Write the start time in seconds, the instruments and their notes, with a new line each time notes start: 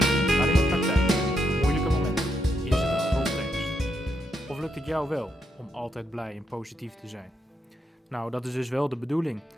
Already playing: ambient pad F#3 C#4 E4 A#4, fm electric piano C#4 E4 F#4 A#4 C#5
0.01 fretless electric bass C#2, alto saxophone A#4, snare, tambourine
0.15 closed hi-hat
0.28 fretless electric bass F1, alto saxophone G#4, closed hi-hat, tambourine
0.42 closed hi-hat
0.54 fretless electric bass F#1, fm electric piano C#4 E4 F#4 A#4 C#5, ambient pad F#4, kick, closed hi-hat, tambourine
0.69 closed hi-hat
0.82 alto saxophone A#4, closed hi-hat, tambourine
0.96 fretless electric bass F#2, kick, closed hi-hat
1.09 fretless electric bass C#2, alto saxophone F#4, snare, tambourine
1.23 closed hi-hat
1.36 fretless electric bass F#1, alto saxophone G#4, closed hi-hat, tambourine
1.50 closed hi-hat
1.63 fretless electric bass F#1, alto saxophone F#4, kick, closed hi-hat, tambourine
1.77 closed hi-hat
1.90 fretless electric bass A#1, kick, closed hi-hat, tambourine
2.04 closed hi-hat
2.17 fretless electric bass C#2, snare, tambourine
2.31 closed hi-hat
2.44 fretless electric bass D#1, kick, closed hi-hat, tambourine
2.58 closed hi-hat
2.71 fretless electric bass E1, ambient pad E3 E4 B4, fm electric piano E3 C#4 E4 G#4 B4 C#5, alto saxophone E5, kick, closed hi-hat, tambourine
2.85 closed hi-hat
2.99 closed hi-hat, tambourine
3.12 fretless electric bass E2, kick, closed hi-hat
3.25 fretless electric bass C#2, alto saxophone C#5, snare, tambourine
3.40 closed hi-hat
3.52 fretless electric bass G#1, alto saxophone C#5, closed hi-hat, tambourine
3.66 closed hi-hat
3.80 fretless electric bass G#1, alto saxophone B4, kick, closed hi-hat
3.93 closed hi-hat
4.07 fretless electric bass B1, kick, closed hi-hat
4.20 closed hi-hat
4.33 fretless electric bass C#2, alto saxophone B4, snare, tambourine
4.47 alto saxophone D#5, closed hi-hat
4.61 fretless electric bass D#1, alto saxophone E5, closed hi-hat, tambourine
4.74 closed hi-hat
4.87 fretless electric bass E1, fm electric piano E3 C#4 E4 G#4 B4 C#5, ambient pad A#5, kick, closed hi-hat, tambourine
5.01 closed hi-hat
5.15 closed hi-hat, tambourine
5.28 fretless electric bass E2, kick, closed hi-hat
5.42 fretless electric bass B1, snare, tambourine
5.55 closed hi-hat
5.68 fretless electric bass E1, closed hi-hat, tambourine
5.82 closed hi-hat
5.96 fretless electric bass E1, kick, closed hi-hat, tambourine
6.09 fretless electric bass G#1, closed hi-hat
6.23 kick, closed hi-hat
6.36 fretless electric bass A#1, closed hi-hat
6.50 fretless electric bass G#1, snare, tambourine
6.64 closed hi-hat
6.77 fretless electric bass D#1, open hi-hat, tambourine
6.90 closed hi-hat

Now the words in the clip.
Maar in de praktijk, op moeilijke momenten, is het een rottekst. Of lukt het jou wel om altijd blij en positief te zijn? Nou, dat is dus wel de bedoeling,